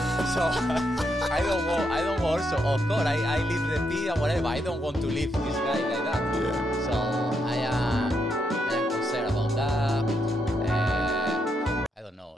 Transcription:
Already playing: F#4
0.00 B1 D4
0.19 C#4, snare, closed hi-hat
0.39 D4, closed hi-hat
0.58 B3 A4, closed hi-hat
0.79 closed hi-hat
0.98 B1 D4 D5, kick, closed hi-hat
1.19 closed hi-hat
1.38 D2 E4 B4, kick, closed hi-hat
1.58 D4, closed hi-hat
1.77 E4 A4, snare, closed hi-hat
1.98 closed hi-hat
2.17 E2 D4 E4, kick, closed hi-hat
2.37 F#4, closed hi-hat
2.56 A1 F#4 B4, kick, closed hi-hat
2.77 D4, closed hi-hat
2.97 C#4, snare, closed hi-hat
3.17 E4, closed hi-hat
3.37 A1 C#4, kick, snare, closed hi-hat
3.57 closed hi-hat
3.76 E2 E4, kick, closed hi-hat
3.96 closed hi-hat
4.16 A1 F#4, kick, closed hi-hat
4.35 E2 E4, kick, closed hi-hat
4.55 F#4, snare
4.69 high tom
4.95 A1 E4, kick, snare
5.08 snare
5.21 kick
5.34 B1 A3 C#4 D4 F#4, kick, crash
5.54 F#4 C#5, closed hi-hat
5.73 E4 D5, snare, closed hi-hat
5.93 D4 B4, closed hi-hat
6.13 B1 A4, kick, closed hi-hat
6.33 E4, closed hi-hat
6.52 A4, closed hi-hat
6.72 F#4, closed hi-hat
6.92 B2 F#4, kick, closed hi-hat
7.12 D4, snare, closed hi-hat
7.31 D4, snare, closed hi-hat
7.52 snare, closed hi-hat
7.71 B1 D4, closed hi-hat
7.91 G#1 B3 G4, kick, closed hi-hat
8.10 A1 G3 B3 C#4 E4 F#4 B4, kick, closed hi-hat
8.30 G4 A4, closed hi-hat
8.50 F#4 B4, snare, closed hi-hat
8.70 E4 C#5, closed hi-hat
8.90 A4, closed hi-hat
9.09 F#4, closed hi-hat
9.29 A1, kick, snare, closed hi-hat
9.49 G4, closed hi-hat
9.69 A1, kick, snare, closed hi-hat
9.89 E4, closed hi-hat
10.08 E4, snare, closed hi-hat
10.28 snare, closed hi-hat
10.47 A1 E4, kick, closed hi-hat
10.67 A2 C#4 F#4, kick, closed hi-hat
10.87 B1 A3 B3 D4 F#4, kick, closed hi-hat
11.07 F#4, closed hi-hat
11.27 E4, snare, closed hi-hat
11.45 D4 A4, closed hi-hat
11.65 B1 B4, kick, closed hi-hat

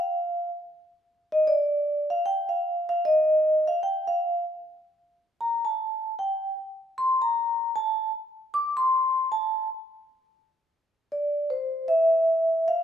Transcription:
Already playing: F5
1.32 D#5
1.47 D5
2.10 F5
2.26 G5
2.49 F5
2.89 F5
3.05 D#5
3.68 F5
3.83 G5
4.07 F5
5.41 A#5
5.65 A5
6.19 G5
6.98 C6
7.22 A#5
7.76 A5
8.54 D6
8.77 C6
9.32 A5
11.12 D5
11.50 C5
11.88 E5
12.68 F5

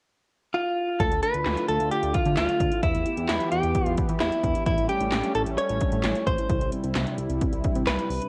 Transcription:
0.54 F4
1.00 D2 D3 A3 F4 A4, kick, closed hi-hat
1.11 D2, closed hi-hat
1.23 D4 B4, closed hi-hat
1.34 D2 D4, closed hi-hat
1.46 D2 D4, snare, clap, closed hi-hat
1.57 E4, closed hi-hat
1.68 D2 F4 A4, closed hi-hat
1.80 D2, closed hi-hat
1.91 D4 G4, closed hi-hat
2.03 D2 F4, closed hi-hat
2.14 E4 F4, kick, closed hi-hat
2.26 D3, closed hi-hat
2.37 D2 F4, snare, clap, closed hi-hat
2.49 F4, closed hi-hat
2.60 D2 D4, kick, closed hi-hat
2.72 E4, closed hi-hat
2.83 E2 E3 B3 E4 G4, kick, closed hi-hat
2.95 E2, closed hi-hat
3.06 E4, closed hi-hat
3.17 E2 E4, closed hi-hat
3.29 E2 E4, snare, clap, closed hi-hat
3.40 F4, closed hi-hat
3.52 E2 G4, closed hi-hat
3.63 E2, closed hi-hat
3.75 E4, kick, closed hi-hat
3.86 E2 G4, closed hi-hat
3.98 F4, kick, closed hi-hat
4.09 E3, closed hi-hat
4.20 E2 E4 G4, snare, clap, closed hi-hat
4.32 G4, closed hi-hat
4.43 E2 D4, kick, closed hi-hat
4.55 E4, closed hi-hat
4.66 A1 G3 A3 C#4 E4, kick, closed hi-hat
4.78 A1, closed hi-hat
4.89 C#4 G4, closed hi-hat
5.00 A1 C#4, closed hi-hat
5.12 A1 C#4, snare, clap, closed hi-hat
5.24 D4, closed hi-hat
5.35 A1 E4 A4, closed hi-hat
5.46 A1, closed hi-hat
5.58 C#4 C#5, closed hi-hat
5.69 A1 E4, closed hi-hat
5.81 D4, kick, closed hi-hat
5.92 A2, closed hi-hat
6.04 A1 E4, snare, clap, closed hi-hat
6.15 E4, closed hi-hat
6.27 A1 C#4 C5, kick, closed hi-hat
6.38 E4, closed hi-hat
6.49 C2 C3 G3 E4, kick, closed hi-hat
6.61 C2, closed hi-hat
6.72 C4, closed hi-hat
6.84 C2 C4, closed hi-hat
6.95 C2 C4, snare, clap, closed hi-hat
7.07 D4, closed hi-hat
7.18 C2 E4, closed hi-hat
7.30 C2, closed hi-hat
7.41 C4, kick, closed hi-hat
7.53 C2 E4, closed hi-hat
7.64 D4, kick, closed hi-hat
7.75 C3, closed hi-hat
7.87 C2 E4 B4, snare, clap, closed hi-hat
7.98 E4, closed hi-hat
8.10 C2 C4, open hi-hat
8.21 D4, closed hi-hat

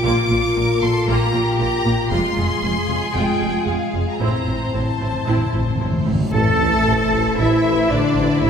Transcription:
Already playing: A#3 F4
0.03 A#1 A#2 A#3 F4 D6
0.30 A#1 A#2 A#3 F4
0.56 A#1 A#2 A#3 F4 A#4
0.80 A#1 A#2 A#3 F4 A4 C6
1.07 A#1 A#2 A#3 F4 G4 A#5
1.33 A#1 A#2 A#3 F4
1.59 A#1 A#2 A#3 F4 A#5
1.85 A#1 A#2 A#3 F4
2.11 F1 F2 G#3 F4 C6
2.35 F1 F2 G#3 F4 G#4
2.63 F1 F2 G#3 F4
2.89 F1 F2 G#3 F4
3.14 F1 F2 G#3 F4 G5
3.41 F1 F2 G#3 F4
3.66 F1 F2 G#3 F4 F5
3.93 F1 F2 G#3 F4
4.09 A#5
4.20 A1 A2 C4 E4 C5 A#5, reverse cymbal
4.29 A2
4.37 A2
4.44 A1 A2 C4 E4
4.52 A2
4.59 A2
4.67 A2
4.73 A1 A2 C4 E4 A5
4.82 A2
4.90 A2
4.98 A1 A2 C4 E4
5.05 A2
5.13 A2
5.22 A2
5.27 A1 A2 C4 E4
5.37 A2
5.44 A2
5.52 A1 A2 C4 E4
5.60 A2
5.68 A2
5.75 A2
5.80 A1 A2 C4 E4
5.91 A2
5.98 A2
6.06 A1 A2 C4 E4
6.13 A2
6.20 A2
6.32 A1 A2 A3 E4 A4 C5 E5 A5, sub drop
6.60 A1
6.86 A1
7.12 A1
7.37 A1 E3 E4 E5
7.64 A1
7.89 A1 D3 D4 D5
8.16 A1
8.41 A1 E3 E4 E5

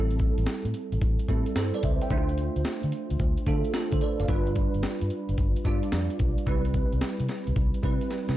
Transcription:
Already playing: A1 G3 C4 E4 A4
0.11 closed hi-hat
0.19 kick, closed hi-hat
0.38 A1, closed hi-hat
0.46 snare, closed hi-hat
0.65 A2, closed hi-hat
0.74 closed hi-hat
0.92 A1, closed hi-hat
1.01 A1, kick, closed hi-hat
1.19 closed hi-hat
1.28 A2 G3 C4 E4 A4, kick, closed hi-hat
1.46 closed hi-hat
1.56 G2 A4 C5, snare, closed hi-hat
1.74 B4 D5, closed hi-hat
1.83 C#2 C5 E5, kick, closed hi-hat
2.01 E5 G5, closed hi-hat
2.10 D2 A3 D4 E4 C5, kick, closed hi-hat
2.18 F4
2.29 closed hi-hat
2.38 closed hi-hat
2.56 D2, closed hi-hat
2.65 snare, closed hi-hat
2.83 D3, closed hi-hat
2.92 closed hi-hat
3.10 D2, closed hi-hat
3.19 D2, kick, closed hi-hat
3.38 closed hi-hat
3.46 D3 A3 D4 F4 A4, kick, closed hi-hat
3.65 closed hi-hat
3.74 F4 A4, snare, closed hi-hat
3.92 D3 A4 C5, kick, closed hi-hat
4.01 B4 D5, closed hi-hat
4.20 F#1 D5 F5, closed hi-hat
4.28 G1 G3 D4 F4 B4, kick, closed hi-hat
4.47 closed hi-hat
4.56 kick, closed hi-hat
4.74 G1, closed hi-hat
4.83 muted fingered electric bass stroke, snare, closed hi-hat
5.01 G2, closed hi-hat
5.10 closed hi-hat
5.29 G1, closed hi-hat
5.38 G1, kick, closed hi-hat
5.56 closed hi-hat
5.65 G2 G3 D4 F4 D5, kick, closed hi-hat
5.83 closed hi-hat
5.92 F2, snare, closed hi-hat
6.10 closed hi-hat
6.19 B1, kick, closed hi-hat
6.38 closed hi-hat
6.47 C2 G3 C4 E4 B4, kick, closed hi-hat
6.65 closed hi-hat
6.74 kick, closed hi-hat
6.92 C2, closed hi-hat
7.01 snare, closed hi-hat
7.20 C3, closed hi-hat
7.29 snare, closed hi-hat
7.47 C2, closed hi-hat
7.56 C2, kick, closed hi-hat
7.74 closed hi-hat
7.83 C3 G3 C4 E4 B4, kick, closed hi-hat
8.01 closed hi-hat
8.11 snare, closed hi-hat
8.29 C3, snare, closed hi-hat

